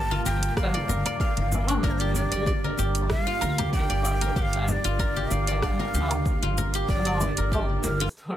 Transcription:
Already playing: upright bass G1, synth texture A#3 A#4, guzheng F4 G4 A#4 D5, ney A5
0.11 guzheng F4, high conga
0.25 upright bass G1, guzheng A#4, ney G5, muted conga, shaker
0.43 closed hi-hat, shaker
0.57 upright bass G1, guzheng D5, ney F5, kick, cross-stick, shaker
0.74 guzheng D5, closed hi-hat, muted conga
0.88 upright bass G1, guzheng A#4, high conga, low conga, shaker
1.05 guzheng D5, closed hi-hat, high conga, low woodblock, shaker
1.20 guzheng F5, ney F5, kick, shaker
1.37 upright bass G1, closed hi-hat, high conga
1.52 muted conga, low conga, shaker
1.68 guzheng D4, closed hi-hat, shaker
1.83 upright bass G1, synth texture D4, guzheng A#4, ney D5, kick, shaker
1.91 ney C5
1.99 guzheng G4, ney D5, closed hi-hat
2.14 guzheng D5, ney D5, low conga, shaker
2.32 upright bass G1, guzheng D5, closed hi-hat, shaker
2.46 guzheng D5, kick, shaker
2.64 guzheng A#4, high conga
2.78 upright bass G1, guzheng G4, muted conga, shaker
2.95 closed hi-hat, shaker
3.10 upright bass G2, ney E5, kick, cross-stick, muted conga, high conga, shaker
3.23 guzheng F4, ney F5
3.41 upright bass D2, guzheng A#4, muted conga, low woodblock, shaker
3.58 guzheng G4, closed hi-hat, high conga, low conga, low woodblock, shaker
3.73 guzheng D5, ney G5, kick, shaker
3.89 upright bass G1, guzheng D5, closed hi-hat
4.05 guzheng D5, shaker
4.21 guzheng A#4, closed hi-hat, muted conga, shaker
4.36 upright bass G1, guzheng G4, ney G5, kick, shaker
4.42 ney F5
4.53 closed hi-hat
4.68 ney D#5, low conga, shaker
4.72 ney D5
4.84 upright bass G1, guzheng F4, closed hi-hat, shaker
4.99 guzheng A#4, kick, shaker
5.16 guzheng G4, high conga
5.31 upright bass G1, guzheng D5, ney F5, muted conga, shaker
5.47 guzheng D5, closed hi-hat, shaker
5.62 upright bass G2, guzheng D5, ney F5, kick, cross-stick, shaker
5.79 guzheng A#4, muted conga
5.94 upright bass D2, guzheng G4, low conga, shaker
6.11 closed hi-hat, high conga, low woodblock, shaker
6.26 kick, shaker
6.42 upright bass G1, guzheng F4, closed hi-hat, high conga
6.58 guzheng A#4, muted conga, low conga, shaker
6.74 guzheng G4, closed hi-hat, shaker
6.89 upright bass G1, ney D5, guzheng D5, kick, shaker
7.05 guzheng D5, closed hi-hat
7.20 guzheng D5, low conga, shaker
7.37 upright bass G1, guzheng A#4, closed hi-hat, shaker
7.52 guzheng G4, kick, shaker
7.69 high conga
7.83 upright bass G1, ney A#4, muted conga, shaker
8.00 guzheng F4, closed hi-hat, shaker

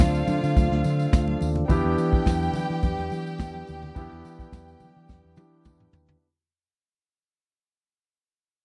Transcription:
Already playing: tonewheel organ D3 A3 D4 F4, grand piano C4 D4 F4 A4, violin section F4 F5
0.00 fingered electric bass D2, kick, snare, tambourine, muted conga, high conga
0.15 closed hi-hat, tambourine
0.28 fingered electric bass D3, open hi-hat, tambourine, high conga, low conga
0.43 fingered electric bass D3, closed hi-hat, tambourine
0.57 fingered electric bass D2, kick, closed hi-hat, tambourine, high conga
0.72 fingered electric bass D2, snare, closed hi-hat
0.84 fingered electric bass D3, closed hi-hat, tambourine, muted conga, high conga
1.00 closed hi-hat, tambourine
1.13 fingered electric bass D2, kick, snare, tambourine, muted conga
1.27 closed hi-hat, high conga
1.41 fingered electric bass D#2, open hi-hat, tambourine, muted conga
1.56 closed hi-hat, low conga
1.68 fingered electric bass E2, tonewheel organ E3 B3 G4, grand piano B3 D4 E4 G4, violin section G4 G5, kick, closed hi-hat, tambourine, muted conga, low conga
1.85 fingered electric bass E2, closed hi-hat
1.98 fingered electric bass E3, closed hi-hat, tambourine, muted conga
2.13 kick, closed hi-hat
2.26 fingered electric bass E2, kick, snare, tambourine, muted conga, high conga
2.42 closed hi-hat, tambourine
2.54 fingered electric bass E3, open hi-hat, tambourine, muted conga, high conga, low conga
2.70 fingered electric bass E3, closed hi-hat
2.83 fingered electric bass E2, kick, closed hi-hat, tambourine, muted conga, high conga
2.98 fingered electric bass E2, snare, closed hi-hat
3.10 fingered electric bass E3, closed hi-hat, tambourine, muted conga, high conga
3.26 closed hi-hat, tambourine
3.39 fingered electric bass E2, kick, snare, tambourine, muted conga
3.53 closed hi-hat, high conga
3.67 fingered electric bass D#2, open hi-hat, tambourine, muted conga
3.83 closed hi-hat, low conga
3.95 fingered electric bass E2, grand piano B3 D4 E4 G4, kick, closed hi-hat, tambourine, muted conga, low conga
4.11 fingered electric bass E2, closed hi-hat
4.24 fingered electric bass E3, closed hi-hat, tambourine
4.39 kick, closed hi-hat, tambourine
4.52 fingered electric bass E2, kick, snare, tambourine, high conga
4.68 closed hi-hat, tambourine
4.80 fingered electric bass E3, open hi-hat, tambourine, muted conga, high conga, low conga
4.96 fingered electric bass E3, closed hi-hat
5.09 fingered electric bass E2, kick, snare, tambourine, muted conga, high conga
5.25 fingered electric bass E2
5.36 fingered electric bass E3, grand piano B3 D4 E4 G4, high tom, tambourine, muted conga, high conga
5.65 fingered electric bass E2, kick, mid tom, tambourine, muted conga
5.80 mid tom, high conga
5.93 fingered electric bass D#2, floor tom, tambourine
6.08 floor tom, low conga

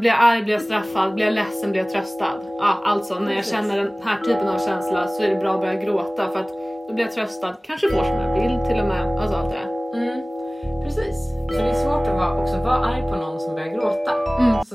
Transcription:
0.57 vibraphone E4 B4
0.62 vibraphone C#5 F#5
0.68 vibraphone G#5
4.21 vibraphone E4 B4
4.27 vibraphone D5 F#5
4.32 vibraphone G#5
7.85 sub bass E1, vibraphone E4 B4
7.90 vibraphone C#5 F#5
7.95 vibraphone G#5
10.63 sub bass D#1
11.08 sub bass D#1
11.49 vibraphone E4 B4
11.53 sub bass E1, vibraphone D5 F#5
11.59 vibraphone G#5
13.81 vibraphone D5
14.08 vibraphone D6
14.26 sub bass D1, vibraphone E5 B5
14.53 vibraphone F#5 G#5

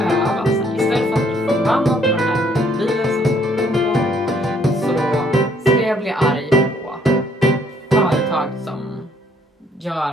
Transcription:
Already playing: nylon-string guitar A2
0.09 alto saxophone F4, cavaquinho G4 C5 E5 A5, pandeiro
0.25 nylon-string guitar G3 C4 E4, cavaquinho G4 C5 E5 A5, pandeiro
0.45 nylon-string guitar A2 E3, alto saxophone G4, pandeiro
0.64 cavaquinho C5 E5 A5, pandeiro
0.78 nylon-string guitar G3 C4 E4, cavaquinho G4 C5 E5 A5, alto saxophone A4, pandeiro
0.95 cavaquinho C5 E5 A5, pandeiro
1.16 nylon-string guitar A2 F3 C4 E4, cavaquinho A4 C5 F5, pandeiro
1.34 pandeiro
1.48 nylon-string guitar F3 C4 E4, cavaquinho E4 A4 C5 F5, alto saxophone D5, pandeiro
1.65 cavaquinho E4 A4 C5 F5, pandeiro
1.85 nylon-string guitar A2 A3, pandeiro
2.03 nylon-string guitar A2 F3 C4 E4, cavaquinho A4 C5 F5, alto saxophone C5, pandeiro
2.18 cavaquinho E4 A4 C5 F5, alto saxophone B4, pandeiro
2.34 cavaquinho A4 C5 F5, pandeiro
2.55 nylon-string guitar D3 A3 C4 F4, cavaquinho F4 A4 C5 D5, pandeiro
2.74 pandeiro
2.87 cavaquinho F4 A4 C5 D5, alto saxophone A4, pandeiro
3.04 nylon-string guitar A3 C4 F4, cavaquinho F4 A4 C5 D5, pandeiro
3.25 nylon-string guitar A2 D3, pandeiro
3.43 cavaquinho A4 C5 D5, pandeiro
3.57 nylon-string guitar A3 C4 F4, cavaquinho F4 A4 C5 D5, alto saxophone A4, pandeiro
3.73 alto saxophone F4, cavaquinho A4 C5 D5, pandeiro
3.94 nylon-string guitar G2 F3 B3 D4, cavaquinho F4 G4 B4 D5, pandeiro
4.13 pandeiro
4.27 nylon-string guitar F3 B3 D4, alto saxophone F4, cavaquinho F4 G4 B4 D5, pandeiro
4.43 cavaquinho F4 G4 B4 D5, pandeiro
4.64 nylon-string guitar D3 G3, pandeiro
4.82 nylon-string guitar B2 F3 B3 D4, alto saxophone G4, cavaquinho G4 B4 D5, pandeiro
4.96 cavaquinho F4 G4 B4 D5, alto saxophone B4, pandeiro
5.13 cavaquinho G4 B4 D5, alto saxophone A4, pandeiro
5.33 nylon-string guitar C3 G3 B3 C4, alto saxophone G4, cavaquinho B4 C5 E5, pandeiro
5.66 nylon-string guitar C3 G3 B3 C4, alto saxophone G4, cavaquinho B4 C5 E5, pandeiro
6.21 nylon-string guitar C3 G3 B3 C4, alto saxophone G4, cavaquinho B4 C5 E5, pandeiro
6.51 nylon-string guitar C3 G3 B3 C4, alto saxophone G4, cavaquinho B4 C5 E5, pandeiro
7.05 nylon-string guitar C3 G3 B3 C4, alto saxophone G4, cavaquinho B4 C5 E5, pandeiro
7.41 nylon-string guitar C3 G3 B3 C4, alto saxophone G4, cavaquinho B4 C5 E5, pandeiro
7.91 nylon-string guitar C3 G3 B3 C4, alto saxophone G4, cavaquinho B4 C5 E5, pandeiro
8.11 nylon-string guitar C3 G3 E4, cavaquinho E4 B4 C5 E5, alto saxophone C5, pandeiro

